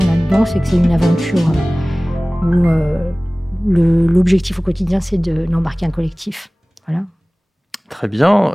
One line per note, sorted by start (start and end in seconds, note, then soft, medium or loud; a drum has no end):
0.00 0.49 G1 medium
0.00 0.32 G4 medium
0.00 0.32 A4 medium
0.00 0.36 D5 loud
0.00 kick soft
0.00 hi-hat pedal medium
0.00 ride medium
0.32 1.00 G4 medium
0.32 1.00 A4 medium
0.32 1.31 E5 loud
0.32 ride soft
0.50 0.99 F1 medium
0.67 snare soft
0.84 high tom medium
1.00 1.51 A1 medium
1.00 1.33 C4 medium
1.00 1.33 D4 medium
1.00 1.33 G4 medium
1.00 1.33 A4 medium
1.00 snare medium
1.00 hi-hat pedal soft
1.17 snare medium
1.36 snare medium
1.47 6.02 F2 medium
1.47 6.06 D3 medium
1.54 6.05 F1 medium
1.54 6.10 A3 medium
1.54 6.07 F5 medium
1.54 kick medium
1.54 crash medium
1.59 6.14 G4 medium
1.90 cymbal swell soft
2.07 6.59 C5 soft
2.14 6.66 E5 soft
2.23 6.74 G5 soft
2.32 6.83 C6 soft
2.42 6.93 E6 soft
2.52 7.04 G6 soft
2.64 7.15 C7 soft